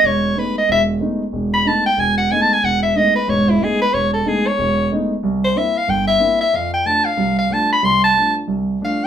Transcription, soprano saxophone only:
X:1
M:4/4
L:1/8
Q:"Swing" 1/4=185
K:Alyd
V:1 name="Soprano saxophone"
c2 B d e z3 | z b a =g ^g f (3g a g | f e d B c E G B | c A G c3 z2 |
z =c e =f =g e2 e | [K:Flyd] f g a f2 f a b | c' a2 z3 f z |]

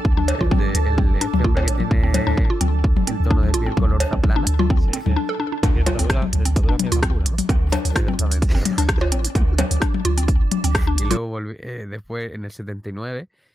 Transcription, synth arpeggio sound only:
X:1
M:4/4
L:1/16
Q:"Swing 16ths" 1/4=129
K:C
V:1 name="Synth arpeggio sound"
z D z F C z3 C z D z F C z2 | z C z D z F C z3 C z D z F C | z3 C z D z F C z C z D A D D | D z F C z3 C z D z F C z3 |
C z D z F C z3 C z D z F C z | z2 C z D z F C z3 C z D z F |]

